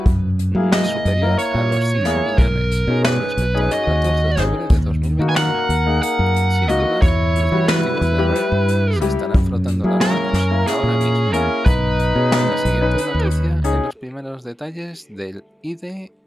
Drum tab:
HH |xxxxxxx|xxxxxxx|xxxxxxx|xxxxxxx|
SD |--o---o|--o---o|--o----|--o----|
BD |o------|o------|o------|o------|

HH |xxxxxxx|xxxxxxx|
SD |--ooo--|--o----|
BD |o------|o------|